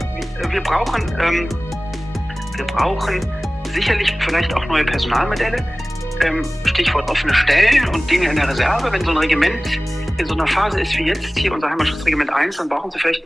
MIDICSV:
0, 0, Header, 1, 8, 480
1, 0, Start_track
1, 0, Key_signature, 5, "minor"
1, 0, Tempo, 428571
1, 1207, Time_signature, 4, 2, 24, 8
1, 14464, End_track
2, 0, Start_track
2, 0, Title_t, "Nylon-string guitar"
2, 0, Program_c, 0, 24
2, 4, Note_on_c, 0, 78, 83
2, 457, Note_off_c, 0, 78, 0
2, 488, Note_on_c, 0, 78, 94
2, 672, Note_off_c, 0, 78, 0
2, 730, Note_on_c, 0, 75, 86
2, 914, Note_off_c, 0, 75, 0
2, 1210, Note_on_c, 0, 75, 94
2, 1660, Note_off_c, 0, 75, 0
2, 1924, Note_on_c, 0, 80, 85
2, 2377, Note_off_c, 0, 80, 0
2, 2413, Note_on_c, 0, 80, 79
2, 2596, Note_off_c, 0, 80, 0
2, 2646, Note_on_c, 0, 83, 78
2, 3098, Note_off_c, 0, 83, 0
2, 3127, Note_on_c, 0, 75, 101
2, 3579, Note_off_c, 0, 75, 0
2, 3851, Note_on_c, 0, 80, 78
2, 4300, Note_off_c, 0, 80, 0
2, 4326, Note_on_c, 0, 80, 82
2, 4511, Note_off_c, 0, 80, 0
2, 4571, Note_on_c, 0, 75, 90
2, 4754, Note_off_c, 0, 75, 0
2, 5045, Note_on_c, 0, 75, 94
2, 5498, Note_off_c, 0, 75, 0
2, 5770, Note_on_c, 0, 78, 86
2, 6220, Note_off_c, 0, 78, 0
2, 6245, Note_on_c, 0, 78, 88
2, 6430, Note_off_c, 0, 78, 0
2, 6489, Note_on_c, 0, 82, 86
2, 6940, Note_off_c, 0, 82, 0
2, 6962, Note_on_c, 0, 75, 105
2, 7416, Note_off_c, 0, 75, 0
2, 7684, Note_on_c, 0, 78, 83
2, 8137, Note_off_c, 0, 78, 0
2, 8167, Note_on_c, 0, 78, 97
2, 8352, Note_off_c, 0, 78, 0
2, 8409, Note_on_c, 0, 75, 87
2, 8593, Note_off_c, 0, 75, 0
2, 8888, Note_on_c, 0, 63, 96
2, 9339, Note_off_c, 0, 63, 0
2, 9601, Note_on_c, 0, 68, 84
2, 10056, Note_off_c, 0, 68, 0
2, 10086, Note_on_c, 0, 68, 78
2, 10271, Note_off_c, 0, 68, 0
2, 10328, Note_on_c, 0, 71, 80
2, 10779, Note_off_c, 0, 71, 0
2, 10808, Note_on_c, 0, 63, 104
2, 11259, Note_off_c, 0, 63, 0
2, 11529, Note_on_c, 0, 68, 78
2, 11980, Note_off_c, 0, 68, 0
2, 12007, Note_on_c, 0, 68, 82
2, 12192, Note_off_c, 0, 68, 0
2, 12250, Note_on_c, 0, 63, 88
2, 12434, Note_off_c, 0, 63, 0
2, 12728, Note_on_c, 0, 63, 90
2, 12862, Note_off_c, 0, 63, 0
2, 13208, Note_on_c, 0, 63, 91
2, 13431, Note_off_c, 0, 63, 0
2, 14464, End_track
3, 0, Start_track
3, 0, Title_t, "Soft synth lead"
3, 0, Program_c, 1, 80
3, 9, Note_on_c, 1, 75, 81
3, 236, Note_off_c, 1, 75, 0
3, 1690, Note_on_c, 1, 71, 79
3, 1917, Note_off_c, 1, 71, 0
3, 1928, Note_on_c, 1, 75, 90
3, 2156, Note_off_c, 1, 75, 0
3, 2888, Note_on_c, 1, 73, 87
3, 3116, Note_off_c, 1, 73, 0
3, 3609, Note_on_c, 1, 75, 91
3, 3837, Note_off_c, 1, 75, 0
3, 3847, Note_on_c, 1, 73, 85
3, 4075, Note_off_c, 1, 73, 0
3, 4808, Note_on_c, 1, 71, 83
3, 5036, Note_off_c, 1, 71, 0
3, 5530, Note_on_c, 1, 70, 94
3, 5757, Note_off_c, 1, 70, 0
3, 5768, Note_on_c, 1, 73, 88
3, 5996, Note_off_c, 1, 73, 0
3, 6728, Note_on_c, 1, 71, 82
3, 6956, Note_off_c, 1, 71, 0
3, 7450, Note_on_c, 1, 73, 85
3, 7677, Note_off_c, 1, 73, 0
3, 7688, Note_on_c, 1, 75, 79
3, 7916, Note_off_c, 1, 75, 0
3, 14464, End_track
4, 0, Start_track
4, 0, Title_t, "String section"
4, 0, Program_c, 2, 48
4, 0, Note_on_c, 2, 54, 84
4, 0, Note_on_c, 2, 63, 79
4, 0, Note_on_c, 2, 70, 81
4, 0, Note_on_c, 2, 75, 92
4, 1163, Note_off_c, 2, 63, 0
4, 1169, Note_off_c, 2, 54, 0
4, 1169, Note_off_c, 2, 70, 0
4, 1207, Note_on_c, 2, 56, 85
4, 1207, Note_on_c, 2, 63, 79
4, 1207, Note_on_c, 2, 71, 78
4, 5003, Note_off_c, 2, 75, 0
4, 5009, Note_off_c, 2, 56, 0
4, 5009, Note_off_c, 2, 63, 0
4, 5009, Note_off_c, 2, 71, 0
4, 5047, Note_on_c, 2, 54, 87
4, 5047, Note_on_c, 2, 63, 80
4, 5047, Note_on_c, 2, 70, 80
4, 5047, Note_on_c, 2, 75, 96
4, 8849, Note_off_c, 2, 54, 0
4, 8849, Note_off_c, 2, 63, 0
4, 8849, Note_off_c, 2, 70, 0
4, 8849, Note_off_c, 2, 75, 0
4, 8888, Note_on_c, 2, 68, 82
4, 8888, Note_on_c, 2, 71, 76
4, 8888, Note_on_c, 2, 75, 76
4, 8888, Note_on_c, 2, 83, 88
4, 12689, Note_off_c, 2, 71, 0
4, 12689, Note_off_c, 2, 75, 0
4, 12690, Note_off_c, 2, 68, 0
4, 12690, Note_off_c, 2, 83, 0
4, 12728, Note_on_c, 2, 56, 73
4, 12728, Note_on_c, 2, 63, 65
4, 12728, Note_on_c, 2, 71, 67
4, 12728, Note_on_c, 2, 75, 82
4, 12951, Note_off_c, 2, 56, 0
4, 12951, Note_off_c, 2, 63, 0
4, 12951, Note_off_c, 2, 71, 0
4, 12951, Note_off_c, 2, 75, 0
4, 14464, End_track
5, 0, Start_track
5, 0, Title_t, "Grand piano"
5, 0, Program_c, 3, 0
5, 0, Control_c, 3, 64, 127
5, 0, Note_on_c, 3, 51, 68
5, 0, Note_on_c, 3, 54, 66
5, 0, Note_on_c, 3, 58, 63
5, 0, Note_on_c, 3, 66, 87
5, 1144, Note_off_c, 3, 51, 0
5, 1156, Note_off_c, 3, 54, 0
5, 1168, Note_off_c, 3, 58, 0
5, 1171, Note_on_c, 3, 51, 70
5, 1180, Note_off_c, 3, 66, 0
5, 1195, Note_on_c, 3, 56, 62
5, 1219, Note_on_c, 3, 59, 67
5, 1222, Control_c, 3, 64, 0
5, 1242, Note_on_c, 3, 68, 73
5, 1399, Control_c, 3, 64, 127
5, 4984, Note_off_c, 3, 51, 0
5, 4996, Note_off_c, 3, 56, 0
5, 5008, Note_off_c, 3, 59, 0
5, 5011, Note_on_c, 3, 51, 69
5, 5020, Note_off_c, 3, 68, 0
5, 5035, Note_on_c, 3, 54, 64
5, 5058, Note_on_c, 3, 58, 60
5, 5060, Control_c, 3, 64, 0
5, 5082, Note_on_c, 3, 66, 84
5, 5230, Control_c, 3, 64, 127
5, 8824, Note_off_c, 3, 51, 0
5, 8836, Note_off_c, 3, 54, 0
5, 8845, Note_on_c, 3, 51, 75
5, 8848, Note_off_c, 3, 58, 0
5, 8860, Note_off_c, 3, 66, 0
5, 8869, Note_on_c, 3, 56, 62
5, 8893, Note_on_c, 3, 59, 62
5, 8902, Control_c, 3, 64, 0
5, 8917, Note_on_c, 3, 68, 77
5, 9120, Control_c, 3, 64, 127
5, 12662, Note_off_c, 3, 51, 0
5, 12674, Note_off_c, 3, 56, 0
5, 12685, Note_off_c, 3, 59, 0
5, 12697, Note_off_c, 3, 68, 0
5, 12728, Note_on_c, 3, 51, 87
5, 12728, Note_on_c, 3, 56, 82
5, 12728, Note_on_c, 3, 59, 80
5, 12728, Note_on_c, 3, 68, 99
5, 12743, Control_c, 3, 64, 0
5, 12862, Note_off_c, 3, 51, 0
5, 12862, Note_off_c, 3, 56, 0
5, 12862, Note_off_c, 3, 59, 0
5, 12862, Note_off_c, 3, 68, 0
5, 13208, Note_on_c, 3, 51, 83
5, 13208, Note_on_c, 3, 56, 78
5, 13208, Note_on_c, 3, 59, 77
5, 13208, Note_on_c, 3, 68, 95
5, 13431, Note_off_c, 3, 51, 0
5, 13431, Note_off_c, 3, 56, 0
5, 13431, Note_off_c, 3, 59, 0
5, 13431, Note_off_c, 3, 68, 0
5, 14464, End_track
6, 0, Start_track
6, 0, Title_t, "808-style bass"
6, 0, Program_c, 4, 38
6, 8, Note_on_c, 4, 27, 108
6, 468, Note_off_c, 4, 27, 0
6, 487, Note_on_c, 4, 27, 102
6, 1064, Note_off_c, 4, 27, 0
6, 1088, Note_on_c, 4, 27, 107
6, 1201, Note_off_c, 4, 27, 0
6, 1207, Note_on_c, 4, 32, 114
6, 1668, Note_off_c, 4, 32, 0
6, 1688, Note_on_c, 4, 32, 105
6, 1918, Note_off_c, 4, 32, 0
6, 1927, Note_on_c, 4, 32, 105
6, 2388, Note_off_c, 4, 32, 0
6, 2407, Note_on_c, 4, 32, 107
6, 2768, Note_on_c, 4, 35, 100
6, 2785, Note_off_c, 4, 32, 0
6, 3110, Note_off_c, 4, 35, 0
6, 3128, Note_on_c, 4, 32, 115
6, 3588, Note_off_c, 4, 32, 0
6, 3608, Note_on_c, 4, 32, 109
6, 3838, Note_off_c, 4, 32, 0
6, 3848, Note_on_c, 4, 32, 107
6, 4309, Note_off_c, 4, 32, 0
6, 4328, Note_on_c, 4, 32, 103
6, 4808, Note_on_c, 4, 34, 100
6, 4825, Note_off_c, 4, 32, 0
6, 4922, Note_off_c, 4, 34, 0
6, 4928, Note_on_c, 4, 32, 101
6, 5043, Note_off_c, 4, 32, 0
6, 5048, Note_on_c, 4, 27, 111
6, 5509, Note_off_c, 4, 27, 0
6, 5528, Note_on_c, 4, 27, 106
6, 5758, Note_off_c, 4, 27, 0
6, 5768, Note_on_c, 4, 27, 106
6, 6229, Note_off_c, 4, 27, 0
6, 6247, Note_on_c, 4, 25, 101
6, 6939, Note_off_c, 4, 25, 0
6, 6968, Note_on_c, 4, 27, 113
6, 7429, Note_off_c, 4, 27, 0
6, 7448, Note_on_c, 4, 27, 107
6, 7678, Note_off_c, 4, 27, 0
6, 7688, Note_on_c, 4, 27, 109
6, 8149, Note_off_c, 4, 27, 0
6, 8168, Note_on_c, 4, 27, 103
6, 8744, Note_off_c, 4, 27, 0
6, 8768, Note_on_c, 4, 27, 104
6, 8881, Note_off_c, 4, 27, 0
6, 8888, Note_on_c, 4, 32, 113
6, 9348, Note_off_c, 4, 32, 0
6, 9368, Note_on_c, 4, 32, 108
6, 9598, Note_off_c, 4, 32, 0
6, 9608, Note_on_c, 4, 32, 106
6, 10068, Note_off_c, 4, 32, 0
6, 10087, Note_on_c, 4, 32, 102
6, 10448, Note_on_c, 4, 35, 100
6, 10465, Note_off_c, 4, 32, 0
6, 10790, Note_off_c, 4, 35, 0
6, 10808, Note_on_c, 4, 32, 109
6, 11269, Note_off_c, 4, 32, 0
6, 11288, Note_on_c, 4, 32, 108
6, 11518, Note_off_c, 4, 32, 0
6, 11528, Note_on_c, 4, 32, 105
6, 11989, Note_off_c, 4, 32, 0
6, 12008, Note_on_c, 4, 32, 108
6, 12488, Note_on_c, 4, 34, 98
6, 12505, Note_off_c, 4, 32, 0
6, 12716, Note_off_c, 4, 34, 0
6, 12728, Note_on_c, 4, 32, 109
6, 12862, Note_off_c, 4, 32, 0
6, 13208, Note_on_c, 4, 32, 107
6, 13654, Note_off_c, 4, 32, 0
6, 14464, End_track
7, 0, Start_track
7, 0, Title_t, "Downlifter"
7, 0, Program_c, 5, 103
7, 8888, Note_on_c, 5, 60, 83
7, 12728, Note_off_c, 5, 60, 0
7, 14464, End_track
8, 0, Start_track
8, 0, Title_t, "Drums"
8, 6, Note_on_c, 9, 42, 69
8, 7, Note_on_c, 9, 36, 98
8, 118, Note_off_c, 9, 42, 0
8, 119, Note_off_c, 9, 36, 0
8, 247, Note_on_c, 9, 38, 111
8, 249, Note_on_c, 9, 42, 81
8, 252, Note_on_c, 9, 26, 93
8, 359, Note_off_c, 9, 38, 0
8, 361, Note_off_c, 9, 42, 0
8, 364, Note_off_c, 9, 26, 0
8, 487, Note_on_c, 9, 36, 106
8, 487, Note_on_c, 9, 42, 73
8, 599, Note_off_c, 9, 36, 0
8, 599, Note_off_c, 9, 42, 0
8, 729, Note_on_c, 9, 42, 87
8, 841, Note_off_c, 9, 42, 0
8, 968, Note_on_c, 9, 38, 104
8, 968, Note_on_c, 9, 42, 63
8, 972, Note_on_c, 9, 26, 82
8, 1047, Note_off_c, 9, 42, 0
8, 1047, Note_on_c, 9, 42, 65
8, 1080, Note_off_c, 9, 38, 0
8, 1084, Note_off_c, 9, 26, 0
8, 1088, Note_on_c, 9, 36, 105
8, 1127, Note_off_c, 9, 42, 0
8, 1127, Note_on_c, 9, 42, 64
8, 1200, Note_off_c, 9, 36, 0
8, 1207, Note_on_c, 9, 36, 125
8, 1208, Note_off_c, 9, 42, 0
8, 1208, Note_on_c, 9, 42, 71
8, 1319, Note_off_c, 9, 36, 0
8, 1320, Note_off_c, 9, 42, 0
8, 1687, Note_on_c, 9, 36, 86
8, 1687, Note_on_c, 9, 42, 79
8, 1799, Note_off_c, 9, 36, 0
8, 1799, Note_off_c, 9, 42, 0
8, 1926, Note_on_c, 9, 42, 71
8, 2038, Note_off_c, 9, 42, 0
8, 2167, Note_on_c, 9, 38, 113
8, 2169, Note_on_c, 9, 42, 81
8, 2172, Note_on_c, 9, 26, 88
8, 2279, Note_off_c, 9, 38, 0
8, 2281, Note_off_c, 9, 42, 0
8, 2284, Note_off_c, 9, 26, 0
8, 2407, Note_on_c, 9, 36, 108
8, 2408, Note_on_c, 9, 42, 79
8, 2519, Note_off_c, 9, 36, 0
8, 2520, Note_off_c, 9, 42, 0
8, 2648, Note_on_c, 9, 42, 53
8, 2708, Note_off_c, 9, 42, 0
8, 2708, Note_on_c, 9, 42, 65
8, 2768, Note_off_c, 9, 42, 0
8, 2768, Note_on_c, 9, 42, 80
8, 2828, Note_off_c, 9, 42, 0
8, 2828, Note_on_c, 9, 42, 89
8, 2888, Note_off_c, 9, 42, 0
8, 2888, Note_on_c, 9, 42, 62
8, 3000, Note_off_c, 9, 42, 0
8, 3008, Note_on_c, 9, 42, 61
8, 3120, Note_off_c, 9, 42, 0
8, 3128, Note_on_c, 9, 42, 69
8, 3240, Note_off_c, 9, 42, 0
8, 3370, Note_on_c, 9, 46, 76
8, 3482, Note_off_c, 9, 46, 0
8, 3607, Note_on_c, 9, 42, 81
8, 3608, Note_on_c, 9, 36, 85
8, 3719, Note_off_c, 9, 42, 0
8, 3720, Note_off_c, 9, 36, 0
8, 3846, Note_on_c, 9, 42, 68
8, 3848, Note_on_c, 9, 36, 94
8, 3958, Note_off_c, 9, 42, 0
8, 3960, Note_off_c, 9, 36, 0
8, 4088, Note_on_c, 9, 38, 111
8, 4088, Note_on_c, 9, 42, 67
8, 4092, Note_on_c, 9, 26, 87
8, 4200, Note_off_c, 9, 38, 0
8, 4200, Note_off_c, 9, 42, 0
8, 4204, Note_off_c, 9, 26, 0
8, 4208, Note_on_c, 9, 42, 68
8, 4320, Note_off_c, 9, 42, 0
8, 4327, Note_on_c, 9, 42, 74
8, 4328, Note_on_c, 9, 36, 110
8, 4439, Note_off_c, 9, 42, 0
8, 4440, Note_off_c, 9, 36, 0
8, 4569, Note_on_c, 9, 42, 86
8, 4681, Note_off_c, 9, 42, 0
8, 4806, Note_on_c, 9, 42, 75
8, 4807, Note_on_c, 9, 38, 105
8, 4812, Note_on_c, 9, 26, 82
8, 4918, Note_off_c, 9, 42, 0
8, 4919, Note_off_c, 9, 38, 0
8, 4924, Note_off_c, 9, 26, 0
8, 4928, Note_on_c, 9, 36, 104
8, 5040, Note_off_c, 9, 36, 0
8, 5048, Note_on_c, 9, 36, 123
8, 5048, Note_on_c, 9, 42, 72
8, 5160, Note_off_c, 9, 36, 0
8, 5160, Note_off_c, 9, 42, 0
8, 5527, Note_on_c, 9, 42, 77
8, 5528, Note_on_c, 9, 36, 87
8, 5639, Note_off_c, 9, 42, 0
8, 5640, Note_off_c, 9, 36, 0
8, 5767, Note_on_c, 9, 42, 68
8, 5879, Note_off_c, 9, 42, 0
8, 6008, Note_on_c, 9, 38, 116
8, 6010, Note_on_c, 9, 42, 81
8, 6012, Note_on_c, 9, 26, 92
8, 6120, Note_off_c, 9, 38, 0
8, 6122, Note_off_c, 9, 42, 0
8, 6124, Note_off_c, 9, 26, 0
8, 6248, Note_on_c, 9, 36, 108
8, 6248, Note_on_c, 9, 42, 77
8, 6360, Note_off_c, 9, 36, 0
8, 6360, Note_off_c, 9, 42, 0
8, 6488, Note_on_c, 9, 42, 54
8, 6548, Note_off_c, 9, 42, 0
8, 6548, Note_on_c, 9, 42, 65
8, 6608, Note_off_c, 9, 42, 0
8, 6608, Note_on_c, 9, 42, 78
8, 6668, Note_off_c, 9, 42, 0
8, 6668, Note_on_c, 9, 42, 86
8, 6728, Note_off_c, 9, 42, 0
8, 6728, Note_on_c, 9, 42, 63
8, 6840, Note_off_c, 9, 42, 0
8, 6848, Note_on_c, 9, 42, 62
8, 6960, Note_off_c, 9, 42, 0
8, 6969, Note_on_c, 9, 42, 72
8, 7081, Note_off_c, 9, 42, 0
8, 7211, Note_on_c, 9, 46, 73
8, 7323, Note_off_c, 9, 46, 0
8, 7448, Note_on_c, 9, 36, 90
8, 7448, Note_on_c, 9, 42, 78
8, 7560, Note_off_c, 9, 36, 0
8, 7560, Note_off_c, 9, 42, 0
8, 7687, Note_on_c, 9, 42, 68
8, 7688, Note_on_c, 9, 36, 101
8, 7799, Note_off_c, 9, 42, 0
8, 7800, Note_off_c, 9, 36, 0
8, 7928, Note_on_c, 9, 38, 110
8, 7930, Note_on_c, 9, 42, 82
8, 7933, Note_on_c, 9, 26, 89
8, 8040, Note_off_c, 9, 38, 0
8, 8042, Note_off_c, 9, 42, 0
8, 8045, Note_off_c, 9, 26, 0
8, 8168, Note_on_c, 9, 36, 104
8, 8168, Note_on_c, 9, 42, 74
8, 8280, Note_off_c, 9, 36, 0
8, 8280, Note_off_c, 9, 42, 0
8, 8410, Note_on_c, 9, 42, 85
8, 8522, Note_off_c, 9, 42, 0
8, 8648, Note_on_c, 9, 38, 104
8, 8648, Note_on_c, 9, 42, 65
8, 8653, Note_on_c, 9, 26, 80
8, 8728, Note_off_c, 9, 42, 0
8, 8728, Note_on_c, 9, 42, 62
8, 8760, Note_off_c, 9, 38, 0
8, 8765, Note_off_c, 9, 26, 0
8, 8768, Note_on_c, 9, 36, 105
8, 8808, Note_off_c, 9, 42, 0
8, 8808, Note_on_c, 9, 42, 62
8, 8880, Note_off_c, 9, 36, 0
8, 8888, Note_off_c, 9, 42, 0
8, 8888, Note_on_c, 9, 36, 116
8, 8888, Note_on_c, 9, 42, 69
8, 8888, Note_on_c, 9, 49, 93
8, 9000, Note_off_c, 9, 36, 0
8, 9000, Note_off_c, 9, 42, 0
8, 9000, Note_off_c, 9, 49, 0
8, 9130, Note_on_c, 9, 42, 71
8, 9242, Note_off_c, 9, 42, 0
8, 9368, Note_on_c, 9, 36, 83
8, 9368, Note_on_c, 9, 42, 59
8, 9448, Note_off_c, 9, 42, 0
8, 9448, Note_on_c, 9, 42, 62
8, 9480, Note_off_c, 9, 36, 0
8, 9528, Note_off_c, 9, 42, 0
8, 9528, Note_on_c, 9, 42, 60
8, 9607, Note_off_c, 9, 42, 0
8, 9607, Note_on_c, 9, 42, 66
8, 9608, Note_on_c, 9, 36, 98
8, 9719, Note_off_c, 9, 42, 0
8, 9720, Note_off_c, 9, 36, 0
8, 9847, Note_on_c, 9, 38, 111
8, 9849, Note_on_c, 9, 42, 86
8, 9852, Note_on_c, 9, 26, 86
8, 9959, Note_off_c, 9, 38, 0
8, 9961, Note_off_c, 9, 42, 0
8, 9964, Note_off_c, 9, 26, 0
8, 10087, Note_on_c, 9, 42, 77
8, 10088, Note_on_c, 9, 36, 104
8, 10199, Note_off_c, 9, 42, 0
8, 10200, Note_off_c, 9, 36, 0
8, 10330, Note_on_c, 9, 42, 90
8, 10442, Note_off_c, 9, 42, 0
8, 10566, Note_on_c, 9, 42, 72
8, 10678, Note_off_c, 9, 42, 0
8, 10809, Note_on_c, 9, 42, 70
8, 10921, Note_off_c, 9, 42, 0
8, 11051, Note_on_c, 9, 46, 74
8, 11163, Note_off_c, 9, 46, 0
8, 11288, Note_on_c, 9, 36, 85
8, 11288, Note_on_c, 9, 42, 44
8, 11400, Note_off_c, 9, 36, 0
8, 11400, Note_off_c, 9, 42, 0
8, 11408, Note_on_c, 9, 42, 75
8, 11520, Note_off_c, 9, 42, 0
8, 11528, Note_on_c, 9, 36, 97
8, 11528, Note_on_c, 9, 42, 69
8, 11640, Note_off_c, 9, 36, 0
8, 11640, Note_off_c, 9, 42, 0
8, 11648, Note_on_c, 9, 42, 45
8, 11760, Note_off_c, 9, 42, 0
8, 11768, Note_on_c, 9, 38, 112
8, 11770, Note_on_c, 9, 42, 86
8, 11773, Note_on_c, 9, 26, 85
8, 11880, Note_off_c, 9, 38, 0
8, 11882, Note_off_c, 9, 42, 0
8, 11885, Note_off_c, 9, 26, 0
8, 12008, Note_on_c, 9, 36, 106
8, 12008, Note_on_c, 9, 42, 72
8, 12120, Note_off_c, 9, 36, 0
8, 12120, Note_off_c, 9, 42, 0
8, 12250, Note_on_c, 9, 42, 92
8, 12362, Note_off_c, 9, 42, 0
8, 12486, Note_on_c, 9, 42, 80
8, 12488, Note_on_c, 9, 38, 102
8, 12493, Note_on_c, 9, 26, 80
8, 12598, Note_off_c, 9, 42, 0
8, 12600, Note_off_c, 9, 38, 0
8, 12605, Note_off_c, 9, 26, 0
8, 12728, Note_on_c, 9, 36, 109
8, 12728, Note_on_c, 9, 38, 89
8, 12840, Note_off_c, 9, 36, 0
8, 12840, Note_off_c, 9, 38, 0
8, 13208, Note_on_c, 9, 36, 109
8, 13208, Note_on_c, 9, 49, 90
8, 13320, Note_off_c, 9, 36, 0
8, 13320, Note_off_c, 9, 49, 0
8, 14464, End_track
0, 0, End_of_file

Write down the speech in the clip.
Wir brauchen, ähm, wir brauchen sicherlich vielleicht auch neue Personalmodelle. Ähm, Stichwort offene Stellen und Dinge in der Reserve. Wenn so ein Regiment in so einer Phase ist wie jetzt hier unser Heimatschutzregiment 1, dann brauchen sie vielleicht